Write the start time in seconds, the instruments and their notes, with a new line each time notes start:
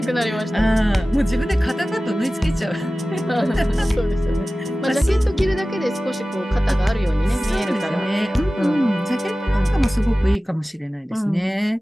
Already playing: harp E3 B3 C#4 D#4 G#4, string quartet F#3 G#3 E4
0.02 cabasa
0.21 harp G#4, cabasa
0.40 cabasa
0.58 sub bass E1, harp E4
0.76 cabasa
0.95 harp G#4, finger snap, kick, cabasa
1.13 cabasa
1.32 harp E4
1.51 sub bass B1, cabasa
1.69 harp B3, cabasa
1.88 cabasa
2.06 harp E4
2.25 cabasa
2.42 sub bass E1, harp E3, kick, cabasa
2.62 cabasa
2.80 harp B3
2.99 cabasa
3.17 harp G#4, cabasa
3.36 cabasa
3.45 cabasa
3.54 sub bass E1, harp E4, cabasa
3.64 cabasa
3.73 cabasa
3.75 cabasa
3.77 cabasa
3.80 cabasa
3.82 cabasa
3.84 cabasa
3.87 cabasa
3.89 harp G#4, finger snap, kick, cabasa
4.10 cabasa
4.22 cabasa
4.28 harp E4
4.35 cabasa
4.47 cabasa
4.65 harp B3, cabasa
4.84 cabasa
5.01 sub bass B1, harp E4, kick
5.21 cabasa
5.38 sub bass G1, string quartet G3 D4 B4, harp G3, kick, cabasa
5.58 cabasa
5.76 harp D4
5.95 cabasa
6.13 harp B4, cabasa
6.32 cabasa
6.50 sub bass G1, harp G4
6.69 cabasa
6.87 harp B4, finger snap, kick, cabasa
7.06 cabasa
7.24 harp G4
7.43 sub bass D1, cabasa
7.48 cabasa
7.52 cabasa
7.57 cabasa
7.61 harp D4, cabasa
7.66 cabasa
7.71 cabasa
7.76 cabasa
7.80 cabasa
7.98 harp G4
8.35 sub bass G1, harp G3, kick, cabasa
8.64 cabasa
8.72 harp D4
9.09 harp B4
9.19 cabasa
9.28 cabasa
9.46 sub bass G1, harp G4
9.65 cabasa
9.83 harp B4, finger snap, kick, cabasa
10.03 cabasa
10.21 sub bass B1, harp G4